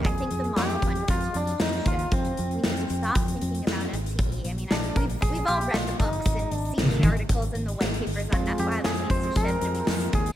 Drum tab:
HH |xxxx-xxxxxxx-xxx|xxxx-xxxxxxx-xxx|xxxx-xxxxxxx-xxx|xxxx-xxxxxxx-xox|
SD |----o-------o---|----o-------o---|----o-------o---|----o-------o---|
BD |o-----o-o-----o-|o-------o-------|o-----o-o-----o-|o-----o-o-------|

HH |xxxx-xxxxxxx-xxx|
SD |----o-------o---|
BD |o-----o-o-----o-|